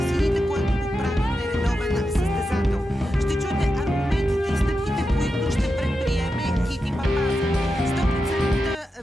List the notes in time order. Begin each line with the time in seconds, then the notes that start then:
Already playing: C2 G2 C3 F4
0.19 A#1 G4, kick, floor tom
0.56 C2, floor tom
0.68 kick, mid tom
0.93 C2 G#4
1.05 floor tom
1.17 C2 A#4, kick, floor tom
1.54 A#1, floor tom
1.66 G#4, kick
1.90 C2, floor tom
2.15 E2 G4, kick, floor tom
2.52 G2, floor tom
2.65 kick, mid tom
2.90 C2
3.01 floor tom
3.14 C#2 G4, kick, floor tom
3.50 C#2, floor tom
3.63 kick
3.87 C#3 F4, floor tom
4.10 G1 G4, kick, floor tom
4.49 C#2, floor tom
4.61 kick, mid tom
4.84 C#2 G#4
4.98 floor tom
5.07 C#2 A#4, kick, floor tom
5.21 floor tom
5.34 mid tom
5.46 G1, floor tom
5.55 C5, kick, snare
5.70 floor tom
5.83 C#2, floor tom
6.05 E2 A#4, kick, floor tom
6.32 mid tom
6.44 F2, floor tom
6.56 kick, mid tom
6.81 C#2
6.93 floor tom
7.04 C2 C3 G3 C4 E4 G4, kick, floor tom
7.18 tambourine
7.29 C4 E4 G4, tambourine
7.42 E2, floor tom, tambourine
7.53 G3 C4 E4 G4, kick, tambourine
7.67 tambourine
7.78 C3 F4, floor tom, tambourine
8.03 A#1 G4, kick, floor tom
8.16 tambourine
8.27 C4 E4 G4, tambourine
8.39 C2, floor tom, tambourine
8.51 C3 G3 C4 E4 G4, kick, mid tom, tambourine
8.65 tambourine